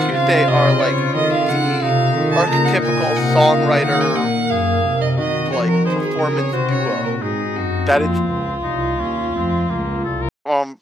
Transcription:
0.00 0.11 D#3 soft
0.00 0.11 D#3 medium
0.00 1.08 C4 soft
0.00 1.09 D#4 soft
0.00 1.84 F4 medium
0.00 1.10 C5 soft
0.00 0.11 F#5 medium
0.14 0.50 C#3 medium
0.14 0.45 C#3 medium
0.14 0.49 F5 medium
0.48 0.78 C3 soft
0.48 0.80 C3 medium
0.48 0.83 D#5 medium
0.81 1.16 C#3 medium
0.81 1.11 C#3 medium
0.81 1.14 C#5 medium
1.11 1.50 D#3 medium
1.11 2.42 C4 soft
1.11 2.43 F4 soft
1.11 2.44 A4 soft
1.15 1.45 D#3 soft
1.15 1.31 D#5 medium
1.32 1.50 F5 medium
1.48 1.81 C#3 medium
1.48 1.79 C#3 medium
1.48 1.81 F#5 medium
1.82 2.14 C3 medium
1.82 2.12 C3 soft
1.82 4.34 D#4 medium
1.82 2.31 F5 medium
2.15 2.45 D#3 soft
2.15 2.48 D#3 medium
2.32 2.48 A5 medium
2.45 3.76 A#3 soft
2.45 3.77 F4 soft
2.45 3.78 A#4 soft
2.49 2.81 C#3 medium
2.49 2.79 C#3 soft
2.49 2.64 A#5 medium
2.65 2.72 F#5 medium
2.82 3.15 A#2 medium
2.82 3.13 A#2 soft
2.82 3.17 G#5 medium
3.16 3.49 C3 medium
3.16 3.47 C3 soft
3.16 3.49 F#5 medium
3.47 3.85 C#3 medium
3.47 3.80 C#3 soft
3.47 3.82 F5 medium
3.78 4.79 A#3 soft
3.78 5.13 D#4 soft
3.78 5.13 A#4 soft
3.83 4.13 D#3 soft
3.83 4.17 D#3 medium
3.83 4.02 F#5 medium
4.01 4.17 G#5 medium
4.15 4.47 A#2 soft
4.15 4.50 A#2 medium
4.15 4.51 F#5 medium
4.50 4.81 F#2 soft
4.50 4.85 F#2 medium
4.50 4.94 G#4 medium
4.50 5.01 F5 medium
4.85 5.15 C3 soft
4.85 5.21 C3 medium
5.01 5.08 D#5 medium
5.14 7.86 C4 soft
5.14 7.87 D#4 soft
5.14 7.88 F#4 soft
5.14 5.81 F#4 medium
5.18 5.49 D#3 soft
5.18 5.52 D#3 medium
5.18 5.51 D#5 medium
5.52 5.85 F3 medium
5.52 5.83 F3 soft
5.52 5.59 C#5 medium
5.68 5.85 A#4 medium
5.85 6.19 D#3 medium
5.85 6.16 D#3 soft
5.85 6.52 G#4 medium
5.85 5.93 C5 medium
6.01 6.20 G#4 medium
6.19 6.55 C#3 soft
6.19 6.51 C#3 soft
6.19 6.39 A#4 medium
6.37 6.55 C#5 medium
6.53 6.87 C3 soft
6.53 6.85 C3 soft
6.53 7.24 F#4 medium
6.53 6.70 C5 medium
6.70 7.04 C#5 medium
6.88 7.21 A#2 medium
6.88 7.20 A#2 soft
7.05 7.12 A#4 medium
7.21 7.53 G#2 soft
7.21 7.59 G#2 soft
7.21 7.92 D#4 medium
7.21 7.57 G#4 medium
7.56 7.93 F#2 soft
7.56 7.89 F#2 soft
7.56 7.93 F#4 medium
7.88 8.24 F2 soft
7.88 8.25 A#3 soft
7.88 8.25 C4 soft
7.88 9.30 F4 soft
7.88 10.29 F4 medium
7.92 8.28 F2 medium
7.92 8.55 C4 soft
8.28 8.60 C#2 soft
8.28 8.63 C#2 soft
8.63 8.96 C2 soft
8.63 8.99 C2 soft
8.63 9.01 D#4 medium
8.99 9.31 D#2 soft
8.99 9.34 D#2 soft
8.99 9.35 C#4 soft
9.30 9.66 F2 soft
9.30 9.67 A3 soft
9.30 9.67 C4 soft
9.30 10.29 F4 soft
9.36 9.70 F2 soft
9.36 9.71 C4 medium
9.69 10.02 C#2 soft
9.69 10.08 C#2 soft
9.69 10.04 A#3 soft
10.04 10.29 C2 soft
10.04 10.24 A4 medium
10.22 10.29 A#4 medium

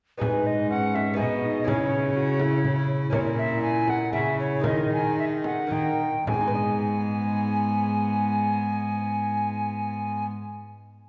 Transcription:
0.17 1.12 B3 soft
0.17 1.14 D#4 soft
0.17 1.15 G#4 soft
0.17 0.48 B4 medium
0.17 frame drum medium
0.22 1.15 G#2 soft
0.22 1.21 G#2 medium
0.22 0.72 D#4 medium
0.47 0.70 D#5 medium
0.70 1.21 C#4 medium
0.70 0.96 F#5 medium
0.95 1.17 E5 medium
0.95 frame drum soft
1.14 1.64 B3 soft
1.14 1.64 D#4 soft
1.14 1.65 G#4 soft
1.18 1.63 B2 soft
1.18 1.70 B2 medium
1.18 1.46 B3 medium
1.18 1.66 D#5 medium
1.18 frame drum soft
1.44 1.70 D#4 medium
1.64 3.10 C#3 medium
1.64 3.08 C#4 soft
1.64 3.08 E4 soft
1.64 3.09 G#4 soft
1.64 2.87 C#5 medium
1.64 frame drum medium
1.68 3.13 C#3 medium
1.68 2.18 E4 medium
2.17 2.42 F#4 medium
2.40 2.65 E4 medium
2.40 frame drum soft
2.64 3.13 E4 medium
2.64 frame drum soft
3.10 4.09 A#2 medium
3.10 4.14 A#2 medium
3.10 4.58 C#4 soft
3.10 4.59 E4 soft
3.10 4.09 E4 medium
3.10 4.59 A#4 medium
3.10 3.20 C#5 medium
3.10 frame drum medium
3.39 3.61 E5 medium
3.62 3.91 G#5 loud
3.88 4.13 F#5 medium
3.88 frame drum soft
4.13 4.64 C#3 medium
4.13 4.60 C#3 medium
4.13 4.67 E4 medium
4.13 4.38 E5 medium
4.13 frame drum soft
4.40 4.64 C#5 medium
4.60 5.67 D#3 medium
4.60 5.66 G#3 soft
4.60 5.66 D#4 soft
4.60 5.67 A#4 soft
4.60 frame drum medium
4.65 5.69 D#3 medium
4.65 5.71 D#4 medium
4.65 4.90 D#5 medium
4.93 5.17 G#5 medium
5.19 5.25 E5 medium
5.44 5.74 F#5 medium
5.44 frame drum soft
5.67 6.00 D#3 soft
5.67 6.23 A#3 soft
5.67 6.24 D#4 soft
5.67 6.25 A#4 soft
5.71 6.04 D#3 soft
5.71 6.03 D#4 medium
5.71 6.27 G5 medium
5.71 frame drum soft
6.27 10.25 G#2 soft
6.27 10.25 G#2 medium
6.27 10.25 B3 medium
6.27 10.26 G#5 medium
6.27 frame drum medium
6.34 10.31 G#3 soft
6.41 10.38 D#4 soft
6.48 6.55 B4 soft
6.55 10.53 D#5 soft

